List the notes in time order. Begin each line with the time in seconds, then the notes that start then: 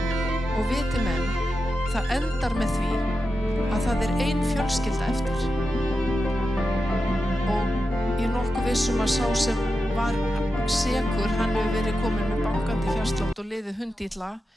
Already playing: F1 F2 C3 F3 C4 E4 F4 A4 C5 A5 A6
0.02 F3
0.11 C5 F6
0.25 C4 C6
0.29 C5
0.45 F2 F4 A5
0.64 C5 C6
0.71 C3
0.81 F6
0.94 C4
0.99 A6
1.17 F4 C5 F6
1.35 A4 C6
1.40 A4
1.51 A5
1.64 C5
1.69 C6
1.86 A4 F6
2.05 A6
2.11 F4
2.22 C5 F6
2.33 C4
2.39 C5 C6
2.55 F1 F2 A3 D4 F4 A4 D5
2.73 A3 A4
2.90 D4 A4 E5
3.08 F3 D4
3.25 G3 A3 E4
3.42 A3
3.58 C4 D4 A4
3.75 F3 D5
3.92 F3 A3 D4 A4 F5
4.08 F3 D4
4.25 D4 A4 D5
4.42 A3
4.57 F2 E3 C4 E4 G4 G5
4.75 C4 G4
4.91 E3 E4 G4
5.07 C3 C4
5.25 C4 E4 G4 C5
5.41 C4 E4
5.57 C4 D4 E4 G4
5.74 C3 C5
5.90 G3 C4 E4 G4
6.07 C3 C4
6.24 E4 G4 C5
6.40 C4
6.57 F2 D4 F4 A4 D5
6.75 C4 C5
6.90 F4 A4 C5 E5
7.08 C3 F4
7.25 C4 A4
7.41 C4 A4
7.57 F4 A4
7.74 C3 F5
7.90 A3 C4 A4 C5 F5
8.08 C3 F4
8.24 A3 F4 A4 F5
8.41 C4
8.55 F1 F2 A#3 D4 G4 G5 A#5
8.74 D4 D5
8.90 C4 G4 A#4 D5
9.07 D3 G4
9.23 A#3 D5 A#5
9.40 D4
9.56 A3 G4 A#4
9.73 D3 G5
9.89 G3 D4 A#4 D5
10.06 D3 G4
10.22 G4 A#4 G5
10.39 D4
10.54 F2 D3 A3 D4 F4 A4 F5
10.72 F3 D4 A4
10.89 A3 F4 A4
11.06 F3 D4
11.22 A3 F4
11.38 F3 D4 F4
11.54 D3 D4 F4 A4 A5
11.71 F3 D5
11.87 A3 D4 A4
12.04 F3 D4
12.21 A3 F4 A4 D5
12.37 F3 D4
12.54 F2 C3 E3 C4 E4 G4 C5 A#5
12.70 E3 C4 G4
12.86 G3 E4 G4 C5 A5
13.03 C3 C4
13.19 G3 E4